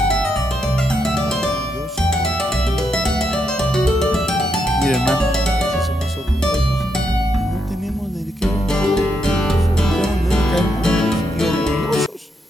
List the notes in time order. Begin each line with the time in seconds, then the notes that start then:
Already playing: G1
0.10 E5
0.24 D#5
0.36 B1 D5
0.51 C5
0.63 C2 D5
0.78 E5
0.90 D2 F#5
1.05 E5
1.17 D5
1.31 C5
1.43 A1 D5
1.97 E2 G5
2.12 F#5
2.25 E5
2.40 D5
2.52 B1 E5
2.66 G4
2.78 B4
2.93 E5
3.05 D2 F#5
3.21 E5
3.33 D5
3.48 C5
3.58 C2 D5
3.74 F#4
3.85 D2 A4
4.01 D5
4.12 E2 E5
4.28 G5
4.40 F#5
4.54 A5
4.65 B1 G5
4.82 F#5
4.94 E5
5.07 D5
5.20 A1 C#5
5.34 E5
5.46 F#5
5.61 D5
5.73 E2 C#5
6.01 E5
6.27 D2
6.42 D5
6.54 C2 D5
6.80 B1
6.95 F#5
7.07 A1
7.34 G1
7.88 D2
8.42 G1 G2
8.68 D3 G3 D4 G4
8.84 D4 G4
8.96 G1 D3
9.23 F#1 D3 G3 D4 G4
9.50 E1 E2
9.77 D3 G3 B3 E4
9.91 B3 E4
10.04 B1 B2
10.30 D3 G3 B3 E4
10.57 A1 A2
10.83 E3 A3 C#4 E4
10.99 C#4 E4
11.12 E1 E2
11.39 E3 A3 C#4 E4
11.53 C#4 E4
11.66 D2 D3
11.92 D3 A3 D4 F#4